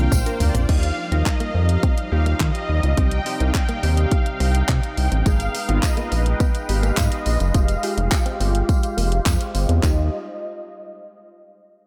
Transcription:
Already playing: synth keys A#3 D4 F4 A#4, analog synth pad A#3 D4 F4
0.12 analog synth bass A#1, clean electric guitar D4, supersaw synth C5, kick, mid tom, tambourine, shaker
0.26 synth keys A#3 D4 F4 A#4, closed hi-hat, shaker
0.40 analog synth bass D2, supersaw synth D5, muted clean electric guitar stroke, floor tom, open hi-hat, tambourine, shaker
0.55 analog synth bass A#1, clean electric guitar C4, closed hi-hat, floor tom, tambourine, shaker
0.69 analog synth bass D#2, analog synth pad F3 G3 D#4, clean electric guitar D#4, synth keys D#4 F4 G4, supersaw synth F5, kick, closed hi-hat, crash
0.83 closed hi-hat
0.98 muted clean electric guitar stroke
1.12 analog synth bass D#2, clean electric guitar C4, synth keys D#4 F4 A#4, supersaw synth D#5, closed hi-hat
1.26 supersaw synth D#5, muted clean electric guitar stroke, kick, clap, closed hi-hat
1.40 clean electric guitar A#3, closed hi-hat
1.55 analog synth bass F2, clean electric guitar C4
1.69 supersaw synth F5, closed hi-hat
1.83 clean electric guitar C4, kick, closed hi-hat
1.98 closed hi-hat
2.12 analog synth bass D#2, synth keys D#4 F4 G4, supersaw synth F5, muted clean electric guitar stroke
2.26 clean electric guitar A#3, closed hi-hat
2.40 analog synth bass D#3, clean electric guitar F4, supersaw synth D#5, kick, clap, closed hi-hat
2.55 closed hi-hat
2.69 analog synth bass D#2, muted clean electric guitar stroke
2.83 analog synth bass C#2, clean electric guitar D#4, closed hi-hat
2.97 analog synth bass C2, analog synth pad C3 D#4, synth keys C4 D#4 G4, clean electric guitar C4, supersaw synth G5, kick, closed hi-hat
3.11 closed hi-hat
3.26 synth keys C4 D#4 G4, muted clean electric guitar stroke, open hi-hat
3.40 analog synth bass C2, clean electric guitar C4, supersaw synth F5, closed hi-hat
3.55 supersaw synth G5, muted clean electric guitar stroke, kick, clap, closed hi-hat
3.69 clean electric guitar A#3, closed hi-hat
3.83 analog synth bass D#2, synth keys C4 D#4 G4, clean electric guitar C4, open hi-hat
3.97 supersaw synth F5, closed hi-hat
4.11 kick, closed hi-hat
4.26 closed hi-hat
4.40 analog synth bass C2, clean electric guitar C4, supersaw synth G5, open hi-hat
4.55 closed hi-hat
4.69 analog synth bass C3, clean electric guitar D#4, kick, clap, closed hi-hat
4.83 closed hi-hat
4.97 analog synth bass C2, supersaw synth G5, muted clean electric guitar stroke, open hi-hat
5.12 analog synth bass A1, clean electric guitar C4, closed hi-hat
5.26 analog synth bass G#1, clean electric guitar G#3, analog synth pad G#3 B4, synth keys B3 D#4 G#4, supersaw synth F5, kick, closed hi-hat, tambourine
5.40 closed hi-hat, tambourine
5.55 muted clean electric guitar stroke, open hi-hat, tambourine
5.69 analog synth bass G#1, clean electric guitar B3, synth keys B3 D#4 F4, supersaw synth D#5, closed hi-hat
5.83 supersaw synth D#5, kick, clap, closed hi-hat, tambourine
5.97 clean electric guitar A#3, closed hi-hat
6.11 analog synth bass A#1, clean electric guitar B3, open hi-hat, tambourine
6.26 supersaw synth G5, closed hi-hat
6.40 clean electric guitar B3, kick, closed hi-hat, tambourine
6.55 closed hi-hat, tambourine
6.69 analog synth bass G#1, synth keys B3 D#4 G4, supersaw synth F5, muted clean electric guitar stroke, open hi-hat, tambourine
6.83 clean electric guitar A#3, closed hi-hat, tambourine
6.97 analog synth bass G#2, clean electric guitar F4, supersaw synth D#5, kick, clap, closed hi-hat, tambourine
7.12 closed hi-hat
7.26 analog synth bass A#1, muted clean electric guitar stroke, open hi-hat, tambourine
7.40 analog synth bass F#1, clean electric guitar D#4, closed hi-hat, tambourine
7.54 analog synth bass F1, synth keys G#3 F4 G4, clean electric guitar F4, analog synth pad F4 G4, supersaw synth F5, kick, closed hi-hat, tambourine
7.68 closed hi-hat, tambourine
7.83 synth keys G#3 F4 G4, muted clean electric guitar stroke, open hi-hat, tambourine
7.97 analog synth bass F1, clean electric guitar D#4, supersaw synth F5, closed hi-hat
8.12 supersaw synth G5, muted clean electric guitar stroke, kick, clap, closed hi-hat, tambourine
8.26 clean electric guitar C4, closed hi-hat
8.40 analog synth bass G1, synth keys G#3 F4 G4, clean electric guitar C4, open hi-hat, tambourine
8.54 supersaw synth F5, closed hi-hat
8.69 kick, closed hi-hat, tambourine
8.83 closed hi-hat, tambourine
8.97 analog synth bass F1, clean electric guitar A#3, supersaw synth F5, open hi-hat, tambourine
9.12 closed hi-hat
9.26 analog synth bass F2, clean electric guitar C4, supersaw synth C5, kick, clap, closed hi-hat, tambourine
9.41 closed hi-hat
9.55 analog synth bass G1, supersaw synth D#5, muted clean electric guitar stroke, open hi-hat, tambourine
9.69 analog synth bass E2, clean electric guitar C4, closed hi-hat
9.83 analog synth bass D#2, analog synth pad G3 D#4 F4, clean electric guitar A#3, synth keys D#4 F4 G4, supersaw synth D#5, kick, clap, tambourine

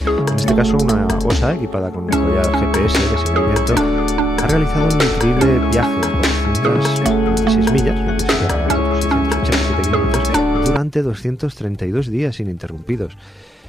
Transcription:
Already playing: 808-style bass C#2, synth keys G#3 C#4 E4 G#4 C#5, synth pluck C#4
0.05 synth keys G#3 C#4 E4 G#4, synth pluck G#4
0.09 synth keys C#5
0.18 808-style bass C#3
0.27 cross-stick, closed hi-hat
0.38 closed hi-hat
0.44 synth keys A3 C#4
0.48 808-style bass F#1, synth pluck A3, synth keys F#4 G#4, closed hi-hat
0.53 synth keys A4
0.79 closed hi-hat
0.89 808-style bass G#1, synth pluck A3, closed hi-hat
1.10 808-style bass F#1, cross-stick, closed hi-hat
1.21 closed hi-hat
1.30 kick, snare
2.09 808-style bass C#2, synth keys G#3 C#4, synth pluck C#4, pipe organ G#4 E5 C#6, closed hi-hat
2.13 synth keys E4 G#4
2.18 synth keys C#5
2.44 closed hi-hat
2.54 synth pluck C#4
2.74 cross-stick, closed hi-hat
2.85 808-style bass C#2
2.95 snare, clap, closed hi-hat
3.15 808-style bass E2
3.26 closed hi-hat
3.34 synth keys G#3 C#4 E4 G#4, synth pluck G#4
3.38 synth keys C#5
3.47 808-style bass B1
3.56 cross-stick, closed hi-hat
3.67 closed hi-hat
3.72 synth keys A3 D4
3.76 808-style bass D1, synth pluck D4, synth keys F#4 A4, pipe organ A4 F#5 D6, closed hi-hat
3.81 synth keys D5
4.08 closed hi-hat
4.18 808-style bass C#1, synth pluck D4
4.38 cross-stick, closed hi-hat
4.49 808-style bass D1, closed hi-hat
4.77 synth keys A3 D4 F#4 A4
4.82 synth keys D5
4.90 closed hi-hat
5.00 synth pluck A4, snare, clap
5.11 808-style bass D1
5.21 808-style bass D1, cross-stick, closed hi-hat
5.37 synth keys G#3 C#4
5.41 808-style bass C#2, synth pluck C#4, synth keys E4 G#4, pipe organ E5 G#5 C#6, closed hi-hat
5.46 synth keys C#5
5.73 closed hi-hat
5.83 synth pluck C#4
6.03 cross-stick, closed hi-hat
6.14 808-style bass C#2
6.23 snare, clap, closed hi-hat
6.55 808-style bass C#3, closed hi-hat
6.62 synth keys G#3 C#4 E4 G#4, synth pluck G#4
6.67 synth keys C#5
6.75 808-style bass C#3
6.85 cross-stick, closed hi-hat
6.96 closed hi-hat
7.02 synth keys A3 C#4
7.06 808-style bass F#1, synth pluck A3, synth keys F#4 G#4, pipe organ F#5, closed hi-hat
7.11 synth keys A4
7.37 closed hi-hat
7.47 synth pluck A3
7.58 808-style bass G#1
7.67 cross-stick, closed hi-hat
7.78 808-style bass F#1, closed hi-hat
8.08 synth keys F#5
8.19 closed hi-hat
8.29 synth pluck G#4, synth keys E5, snare, clap
8.40 808-style bass F#2
8.49 808-style bass C#2, synth keys D5, cross-stick, closed hi-hat
8.66 808-style bass C#2, synth keys G#3 C#4, synth pluck C#4, pipe organ E5 C#6, closed hi-hat
8.71 synth keys E4 G#4
8.75 synth keys C#5
9.01 closed hi-hat
9.11 synth pluck C#4
9.32 cross-stick, closed hi-hat
9.43 808-style bass C#2
9.52 snare, clap, closed hi-hat
9.73 808-style bass E2
9.84 closed hi-hat
9.91 synth keys G#3 C#4 E4 G#4, synth pluck G#4
9.96 synth keys C#5
10.04 808-style bass B1
10.14 cross-stick, closed hi-hat
10.25 closed hi-hat
10.29 synth keys A3 D4
10.34 808-style bass D1, synth pluck D4, synth keys F#4 A4, pipe organ A4 F#5 D6, closed hi-hat
10.38 synth keys D5
10.66 closed hi-hat

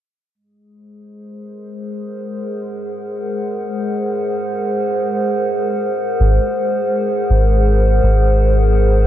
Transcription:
0.35 ambient pad G#3
0.43 ambient pad G#4
0.72 ambient pad C5
1.15 ambient pad A#4
1.98 ambient pad F#5
6.20 sub bass G#1
7.30 sub bass G#1
8.03 sub bass G#1

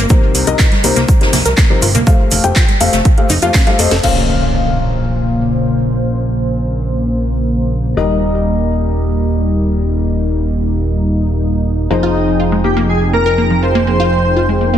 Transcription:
0.10 felt piano C3 G3 D#4 A#4 C5, synth pluck A#3, kick, closed hi-hat, high conga, shaker
0.35 analog synth bass C2, open hi-hat, shaker
0.47 analog synth bass C2, felt piano C3 G3 D#4 A#4 D#5, closed hi-hat, shaker
0.59 synth pluck F4, kick, snare, clap, closed hi-hat, shaker
0.72 synth pluck G3, snare, closed hi-hat
0.84 analog synth bass C2, felt piano C3 G3 D#4 A#4 C5, synth pluck A#3, open hi-hat, shaker
0.96 analog synth bass C2, synth pluck A#3, snare, closed hi-hat, shaker
1.08 kick, closed hi-hat, shaker
1.21 felt piano C3 G3 D#4 A#4 C5, snare, closed hi-hat
1.33 analog synth bass C2, synth pluck A#3, snare, open hi-hat, high conga, low conga, shaker
1.46 analog synth bass C2, synth pluck A#4, snare, closed hi-hat, shaker
1.57 synth pluck A#3, kick, snare, clap, closed hi-hat, shaker
1.70 felt piano C3 G3 D#4 A#4 C5, synth pluck F3
1.82 analog synth bass G1, synth pluck F4, open hi-hat, shaker
1.95 analog synth bass C2, synth pluck A#3, closed hi-hat, low conga, shaker
2.07 synth pluck A3, felt piano A3 G4 C5 F5, kick, closed hi-hat, high conga, shaker
2.31 analog synth bass F1, open hi-hat, low conga, shaker
2.44 analog synth bass F1, felt piano A3 G4 C5 G5, closed hi-hat, high conga, shaker
2.56 synth pluck F4, kick, snare, clap, closed hi-hat, shaker
2.69 synth pluck G3, closed hi-hat
2.81 analog synth bass F1, felt piano A3 G4 C5 F5, synth pluck A3, open hi-hat, shaker
2.92 analog synth bass F1, synth pluck A3, snare, closed hi-hat, shaker
3.05 kick, closed hi-hat, shaker
3.18 felt piano A3 G4 C5 F5, closed hi-hat
3.29 analog synth bass F1, synth pluck D#4, open hi-hat, high conga, low conga, shaker
3.42 analog synth bass F2, felt piano A3 G4 C5 F5, synth pluck F4, closed hi-hat, shaker
3.54 synth pluck C4, kick, snare, clap, closed hi-hat, shaker
3.67 synth pluck G3, felt piano A3 G4 C5 F5, snare, closed hi-hat
3.79 analog synth bass F1, felt piano A3 G4 C5 D#5, synth pluck A4, open hi-hat, shaker
3.91 analog synth bass F1, synth pluck A4, snare, closed hi-hat, shaker
4.04 analog synth bass A#1, felt piano A#2 A#3 C#4 C5 F5, analog synth pad C#3 A#3 C5, crash, impact
7.97 analog synth bass D#1, felt piano G3 D#4 A#4 D#5, analog synth pad G3 D#4
11.90 analog synth bass F1, felt piano F3 D#4 G#4 C5, analog synth pad F3 C4 G#4 G5, synth pluck A#3, digital synth lead D#4, supersaw synth D#4
12.03 synth pluck F4
12.40 synth pluck F4
12.52 synth pluck G#3
12.64 synth pluck A#3, digital synth lead G4, supersaw synth G4
12.77 synth pluck A#3
12.89 digital synth lead G#4, supersaw synth G#4
13.13 synth pluck A#3, supersaw synth A#4, digital synth lead A#4
13.26 synth pluck A#4
13.38 synth pluck A#3
13.50 synth pluck F3
13.63 synth pluck F4, supersaw synth C5, digital synth lead C5
13.75 synth pluck A#3
13.87 synth pluck A#3
14.00 synth pluck F4
14.36 synth pluck F4
14.49 synth pluck G#3
14.61 synth pluck A#3
14.74 synth pluck A#3

